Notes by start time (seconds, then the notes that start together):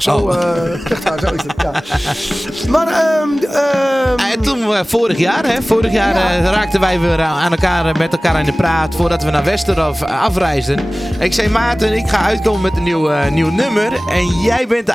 0.13 G#3 A#3
0.17 C4 D#4, kick, closed hi-hat
0.24 F4
0.55 closed hi-hat
0.88 finger snap, snare, closed hi-hat
1.23 kick, closed hi-hat
1.58 kick, closed hi-hat
1.93 F4, kick, closed hi-hat
2.16 G4, closed hi-hat
2.30 G#4, finger snap, snare, closed hi-hat
2.53 F4
2.61 G#3 C4, kick
2.66 C#4 D#4, closed hi-hat
2.71 F4
2.89 closed hi-hat
3.01 closed hi-hat
3.38 closed hi-hat
3.70 finger snap, snare, closed hi-hat
4.05 kick, closed hi-hat
4.40 kick, closed hi-hat
4.76 closed hi-hat
4.99 closed hi-hat
5.10 G3 A3 B3 D4
5.15 F4, closed hi-hat
5.36 snare
5.49 snare, closed hi-hat
5.71 snare, closed hi-hat
5.78 G#3 A#3, kick
5.83 G#1 C4 D#4 F5, closed hi-hat
5.89 F4
6.18 G#5, closed hi-hat, tambourine
6.40 kick
6.53 finger snap, snare, closed hi-hat
6.85 C6, tambourine
6.90 A#5, closed hi-hat
7.09 kick
7.25 closed hi-hat
7.55 A#5, kick, closed hi-hat
7.59 C2 G#5, tambourine
7.81 closed hi-hat
7.91 C6
7.95 A#5, finger snap, snare, closed hi-hat
8.25 G#3 C4, kick
8.30 C#2 C#4 D#4 G#5, closed hi-hat, tambourine
8.35 E4
8.42 F4
8.54 closed hi-hat
8.66 C#2 G#5, closed hi-hat
9.00 F5, kick, closed hi-hat, tambourine
9.36 finger snap, snare, closed hi-hat
9.70 kick, closed hi-hat, tambourine
10.08 closed hi-hat
10.28 kick
10.40 C2, closed hi-hat, tambourine
10.63 closed hi-hat
10.75 G1 G3 A3 B3 D4, finger snap, snare
10.80 F4, closed hi-hat
11.12 G1, kick, closed hi-hat, tambourine
11.36 closed hi-hat
11.43 E3 G3, kick
11.47 C2 A#3 C4 E5, closed hi-hat
11.53 D#4
11.60 E4
11.82 G5, closed hi-hat, tambourine
12.05 kick
12.17 finger snap, snare, closed hi-hat
12.53 A#5, closed hi-hat, tambourine
12.74 kick
12.90 closed hi-hat
13.22 E2 E3 G3 A#3 C4 G#5, kick, closed hi-hat, tambourine
13.27 E4
13.46 closed hi-hat
13.60 A#5, finger snap, snare, closed hi-hat
13.95 F2 C6, closed hi-hat, tambourine
14.16 kick, closed hi-hat
14.25 D#3 G3, kick
14.30 D#2 A#3 C#4 A#5, closed hi-hat
14.35 F4